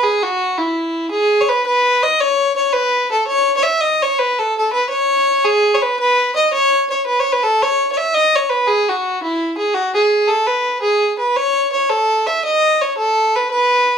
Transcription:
0.03 G#4
0.23 F#4
0.58 E4
1.11 G#4
1.41 C#5
1.49 B4
1.66 B4
2.03 D#5
2.20 C#5
2.56 C#5
2.73 B4
3.12 A4
3.27 C#5
3.57 C#5
3.63 E5
3.80 D#5
4.02 C#5
4.19 B4
4.39 A4
4.58 A4
4.73 B4
4.90 C#5
5.45 G#4
5.74 C#5
5.81 B4
5.99 B4
6.36 D#5
6.53 C#5
6.90 C#5
7.06 B4
7.20 C#5
7.32 B4
7.43 A4
7.62 C#5
7.92 C#5
7.97 E5
8.14 D#5
8.36 C#5
8.50 B4
8.67 G#4
8.88 F#4
9.22 E4
9.58 G#4
9.74 F#4
9.95 G#4
10.27 A4
10.47 B4
10.81 G#4
11.18 B4
11.36 C#5
11.72 C#5
11.90 A4
12.26 E5
12.45 D#5
12.81 C#5
12.97 A4
13.35 B4
13.51 B4

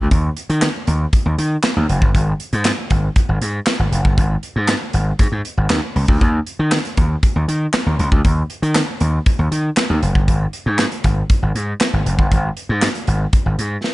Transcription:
0.11 D#2, kick, closed hi-hat
0.37 closed hi-hat
0.50 D#3, closed hi-hat
0.62 snare, clap, closed hi-hat
0.87 D#2, closed hi-hat
1.13 kick, closed hi-hat
1.26 D#2
1.38 D#3, closed hi-hat
1.63 snare, clap, closed hi-hat
1.77 D#2
1.89 F#1, closed hi-hat
2.02 G1, kick
2.15 G#1, kick, closed hi-hat
2.40 closed hi-hat
2.53 G#2, closed hi-hat
2.65 snare, clap, closed hi-hat
2.90 G#1, kick, closed hi-hat
3.16 kick, closed hi-hat
3.29 G#1
3.41 G#2, closed hi-hat
3.66 snare, clap, closed hi-hat
3.79 G#1
3.92 F#1, closed hi-hat
4.05 G1, kick
4.18 G#1, kick, closed hi-hat
4.43 closed hi-hat
4.56 G#2
4.68 snare, clap, closed hi-hat
4.93 G#1, closed hi-hat
5.19 G#2, kick, closed hi-hat
5.32 G#2
5.45 closed hi-hat
5.57 G#1
5.70 D#2, snare, clap, closed hi-hat
5.96 C#2, open hi-hat
6.08 D2, kick
6.21 D#2, kick, closed hi-hat
6.46 closed hi-hat
6.59 D#3
6.72 snare, clap, closed hi-hat
6.85 closed hi-hat
6.97 D#2, kick, closed hi-hat
7.23 kick, closed hi-hat
7.36 D#2
7.48 D#3, closed hi-hat
7.73 snare, clap, closed hi-hat
7.86 D#2
7.99 C#2, closed hi-hat
8.12 D2, kick
8.25 D#2, kick, closed hi-hat
8.50 closed hi-hat
8.62 D#3, closed hi-hat
8.75 snare, clap, closed hi-hat
9.00 D#2, closed hi-hat
9.26 kick, closed hi-hat
9.39 D#2
9.51 D#3, closed hi-hat
9.77 snare, clap, closed hi-hat
9.90 D#2
10.02 F#1, closed hi-hat
10.15 G1, kick
10.28 G#1, kick, closed hi-hat
10.53 closed hi-hat
10.66 G#2
10.79 snare, clap, closed hi-hat
10.92 closed hi-hat
11.04 G#1, kick, closed hi-hat
11.30 kick, closed hi-hat
11.42 G#1
11.55 G#2, closed hi-hat
11.81 snare, clap, closed hi-hat
11.93 G#1
12.06 F#1, closed hi-hat
12.19 G1, kick
12.32 G#1, kick, closed hi-hat
12.57 closed hi-hat
12.69 G#2
12.82 snare, clap, closed hi-hat
12.95 closed hi-hat
13.07 G#1, closed hi-hat
13.33 kick, closed hi-hat
13.46 G#1
13.59 G#2, closed hi-hat
13.84 snare

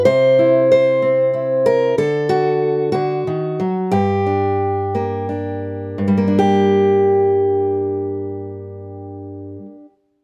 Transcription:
0.05 C3 C5
0.39 E4
0.72 C5
1.02 C4
1.33 E4
1.66 A#4
1.98 D3 A4
2.29 F#4
2.92 D3 F#4
3.27 D#3
3.60 F#3
3.92 G2 G4
4.26 D4
4.95 A#3
5.29 D4
5.98 G2
6.08 G3
6.17 A#3
6.28 D4
6.39 G4

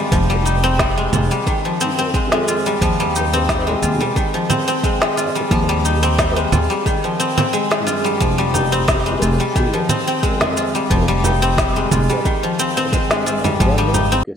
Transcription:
Already playing: D#3 F3 G3 G#3 C4 D#4 F4
0.12 F1 F3, kick, shaker
0.30 G3, shaker
0.45 D#4, shaker
0.64 C4, shaker
0.79 G3, kick, snare, shaker
0.97 G#3, shaker
1.13 F1 F4, low conga, shaker
1.31 G3, shaker
1.47 D#3, kick, shaker
1.65 F3, shaker
1.81 C4, shaker
1.98 C4, shaker
2.14 G#3, kick, shaker
2.32 G#3, snare, shaker
2.48 F4, shaker
2.66 G3, shaker
2.81 D#2 F3, kick, shaker
3.00 G3, shaker
3.16 D#4, shaker
3.33 C4, shaker
3.49 G3, kick, snare, shaker
3.67 G#3, shaker
3.82 D#2 F4, shaker
4.00 G3, shaker
4.16 D#3, kick, shaker
4.34 F3, shaker
4.50 C4, low conga, shaker
4.68 C4, shaker
4.84 G#3, kick, shaker
5.01 G#3, snare, shaker
5.17 F4, shaker
5.35 G3, shaker
5.51 D#2 F3, kick, shaker
5.69 G3, shaker
5.85 D#4, shaker
6.03 C4, shaker
6.18 G3, kick, snare, shaker
6.36 G#3, shaker
6.52 D#2 F4, low conga, shaker
6.70 G3, shaker
6.86 D#3, kick, shaker
7.04 F3, shaker
7.20 C4, shaker
7.38 C4, low conga, shaker
7.53 G#3, shaker
7.71 G#3, snare, shaker
7.87 F4, shaker
8.04 G3, shaker
8.20 F1 F3, kick, shaker
8.38 G3, shaker
8.54 D#4, frame drum, shaker
8.72 C4, shaker
8.88 G3, kick, snare, shaker
9.06 G#3, shaker
9.22 F1 F4, shaker
9.40 G3, shaker
9.56 D#3, kick, shaker
9.73 F3, shaker
9.89 C4, low conga, shaker
10.07 C4, shaker
10.23 G#3, kick, shaker
10.41 G#3, snare, frame drum, shaker
10.57 F4, shaker
10.75 G3, shaker
10.90 F1 F3, kick, shaker
11.08 G3, shaker
11.24 D#4, frame drum, shaker
11.42 C4, shaker
11.58 G3, kick, snare, shaker
11.76 G#3, shaker
11.92 F1 F4, low conga, shaker
12.09 G3, shaker
12.25 D#3, kick, shaker
12.43 F3, shaker
12.59 C4, shaker
12.77 C4, shaker
12.93 G#3, kick, shaker
13.11 G#3, snare, shaker
13.26 F4, shaker
13.44 G3, frame drum, shaker
13.60 G#1 F3, kick, shaker
13.78 G3, shaker
13.94 D#4, frame drum, shaker
14.12 C4, shaker

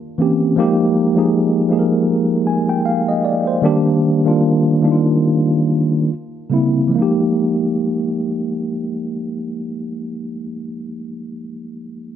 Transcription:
0.18 E3 A#3 C4 C#4 G4
0.56 F3 G#3 A#3 D#4 G4
1.15 F3 G#3 A#3 D#4 G#4
1.69 F3 G#3 A#3 D#4 G#4
1.79 A#4
2.47 G#5
2.69 G5
2.86 F5
3.09 D#5
3.25 D5
3.47 C5
3.62 D#3 G3 A#3 D4 G4
4.24 D#3 G3 A#3 D4 F4
4.82 D#3 G3 A#3 D4 D#4
4.92 F4
6.50 C#3 G3 A#3 C4 E4
6.88 F3 G#3
6.95 A#3 D#4
7.02 G4

